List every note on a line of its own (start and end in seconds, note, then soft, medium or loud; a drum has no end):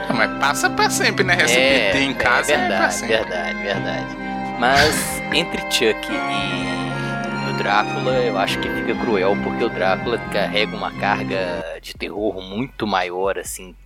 0.00 1.10 G3 medium
0.00 1.13 G5 medium
0.08 1.13 C2 medium
0.08 1.13 C3 medium
0.08 0.16 C3 soft
0.08 0.29 G3 soft
0.08 1.13 C4 medium
0.08 0.91 C4 medium
0.08 0.29 G4 soft
0.08 0.93 C5 medium
0.08 0.91 E6 medium
0.08 0.28 E6 soft
0.24 0.31 C3 soft
0.29 0.39 C3 soft
0.29 0.50 E3 soft
0.29 0.51 E4 soft
0.29 0.51 C6 soft
0.40 0.47 C3 soft
0.48 0.56 C3 soft
0.48 0.70 C3 medium
0.48 0.72 E6 soft
0.57 0.63 C3 soft
0.64 0.71 C3 soft
0.71 0.78 C3 medium
0.71 1.12 G3 medium
0.71 0.92 C6 soft
0.79 0.86 C3 medium
0.87 0.94 C3 medium
0.91 1.01 C3 medium
0.91 1.31 C#4 medium
0.91 1.30 E5 medium
0.91 1.31 C#6 medium
0.91 1.11 E6 soft
1.03 1.10 C3 medium
1.11 1.18 C3 medium
1.11 1.34 F3 medium
1.11 1.31 C6 medium
1.19 1.25 C3 medium
1.26 1.33 C3 medium
1.33 1.67 F1 medium
1.33 1.68 F1 medium
1.33 1.91 F2 medium
1.33 1.68 F2 medium
1.33 1.53 G#3 medium
1.33 2.11 G#3 medium
1.33 1.74 C4 medium
1.33 2.11 F4 medium
1.33 1.53 F4 medium
1.33 1.53 G#4 medium
1.33 2.10 C5 medium
1.33 1.53 C5 medium
1.33 1.75 F5 medium
1.33 1.74 C6 loud
1.33 concert bass drum medium
1.33 crash medium
1.73 2.15 A#3 medium
1.73 2.14 C#5 medium
1.73 2.14 A#5 loud
2.14 2.34 G#3 medium
2.14 2.54 G#3 medium
2.14 2.53 F4 medium
2.14 2.20 C5 medium
2.14 2.54 C5 medium
2.14 2.34 G#5 medium
2.33 2.54 A#3 medium
2.33 2.55 C#5 medium
2.33 2.54 A#5 medium
2.53 2.87 G#1 medium
2.53 2.87 G#2 medium
2.53 2.73 G#3 medium
2.53 3.33 G#3 medium
2.53 2.73 C4 medium
2.53 2.94 C4 medium
2.53 3.32 F4 medium
2.53 2.73 F4 medium
2.53 2.73 C5 medium
2.53 3.32 C5 medium
2.53 2.93 F5 medium
2.53 2.94 C6 loud
2.93 3.14 G#3 medium
2.93 3.00 C5 medium
2.93 3.01 G#5 loud
3.13 3.34 A#3 medium
3.13 3.33 C#5 medium
3.13 3.22 A#5 medium
3.33 3.75 G#3 medium
3.33 3.74 G#3 medium
3.33 3.72 F4 medium
3.33 3.72 C5 medium
3.33 3.73 C5 medium
3.33 3.72 G#5 medium
3.72 4.06 C2 medium
3.72 4.06 C3 medium
3.72 4.29 C3 medium
3.72 3.92 G3 medium
3.72 4.13 G3 medium
3.72 4.14 G3 medium
3.72 3.92 C4 medium
3.72 3.91 D#4 medium
3.72 4.12 D#4 medium
3.72 3.91 C5 medium
3.72 4.12 C5 medium
3.72 4.11 G5 medium
4.12 4.90 G3 medium
4.12 4.52 G3 medium
4.12 4.90 D#4 medium
4.12 4.53 C5 medium
4.12 4.90 C5 medium
4.12 4.51 G5 medium
4.51 4.92 F3 medium
4.51 4.92 G#4 medium
4.51 4.90 F5 medium
4.91 5.25 D#2 medium
4.91 5.25 D#3 medium
4.91 5.10 G3 medium
4.91 6.08 G3 medium
4.91 5.52 G3 medium
4.91 5.10 C4 medium
4.91 6.07 D#4 medium
4.91 5.10 D#4 medium
4.91 5.51 C5 medium
4.91 5.10 C5 medium
4.91 6.11 C5 medium
4.91 5.51 G5 loud
6.09 8.42 C#2 medium
6.09 8.42 C#3 medium
6.09 7.24 F3 medium
6.09 6.88 F3 medium
6.09 7.24 C#4 medium
6.09 6.47 C#4 loud
6.09 6.87 F4 medium
6.09 8.42 F4 medium
6.09 6.88 A#4 medium
6.09 7.24 A#4 medium
6.09 6.51 F5 loud
6.09 6.47 C#6 loud
6.49 6.88 C4 loud
6.49 6.89 D#5 loud
6.49 6.88 C6 loud
6.88 7.28 F3 medium
6.88 7.27 A#3 loud
6.88 7.29 F4 medium
6.88 7.27 A#4 medium
6.88 7.28 C#5 medium
6.88 7.27 A#5 medium
7.27 8.17 F3 medium
7.27 8.42 G3 medium
7.27 8.42 A#3 medium
7.27 7.67 F4 loud
7.27 8.18 G4 medium
7.27 8.42 G4 medium
7.27 8.16 A#4 medium
7.27 7.66 A#5 loud
7.27 7.66 F6 loud
7.66 8.06 D#4 loud
7.66 8.08 G5 loud
7.66 8.06 D#6 loud
8.06 8.46 C4 loud
8.06 8.45 D#5 loud
8.06 8.46 C6 loud
8.45 9.63 C2 medium
8.45 9.63 C3 medium
8.45 8.84 C3 medium
8.45 8.87 E3 medium
8.45 8.83 G3 medium
8.45 8.85 A#3 medium
8.45 8.83 C4 medium
8.45 8.84 E4 medium
8.45 8.88 G4 medium
8.45 8.84 G4 medium
8.45 8.84 C5 medium
8.45 8.85 C#5 medium
8.45 8.86 A#5 medium
8.86 9.26 F3 medium
8.86 9.26 G#3 medium
8.86 9.25 C4 medium
8.86 9.28 F4 medium
8.86 9.27 F4 medium
8.86 9.25 C5 medium
8.86 9.27 C5 medium
8.86 9.25 G#5 loud
9.26 9.66 G3 medium
9.26 9.67 G3 medium
9.26 9.70 G3 medium
9.26 9.67 C4 medium
9.26 9.67 E4 medium
9.26 9.68 E4 medium
9.26 9.66 C5 medium
9.26 9.68 C5 medium
9.26 9.66 C5 medium
9.26 9.66 G5 medium
9.67 10.69 F1 medium
9.67 10.25 F2 medium
9.67 10.69 F2 medium
9.67 10.08 G3 medium
9.67 10.08 G#3 medium
9.67 10.09 G#3 medium
9.67 10.08 C4 medium
9.67 10.08 F4 medium
9.67 10.08 A#4 medium
9.67 10.08 C5 medium
9.67 10.08 G5 medium
10.08 10.71 F3 medium
10.08 10.70 G#3 medium
10.08 10.70 C4 medium
10.08 10.70 F4 medium
10.08 10.70 G#4 medium
10.08 10.16 A#4 medium
10.08 10.70 C5 medium
10.08 10.50 F5 medium
10.29 10.37 G#4 medium
10.49 10.57 G4 medium
10.49 10.89 C#6 medium
10.70 10.91 F4 medium
10.91 11.33 C2 medium
10.91 11.29 C2 medium
10.91 11.29 C3 medium
10.91 11.29 C4 medium
10.91 11.29 C5 medium
10.91 11.31 C6 medium
11.31 11.62 A#1 medium
11.31 11.62 A#2 medium
11.31 11.62 A#3 medium
11.31 11.62 A#4 medium
11.31 11.62 A#5 medium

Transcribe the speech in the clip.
Ah, Mas passa pra sempre, né? SBT em casa é, pra verdade, sempre. verdade, verdade. Mas entre Chuck e o Drácula, eu acho que fica cruel, porque o Drácula carrega uma carga de terror muito maior, assim.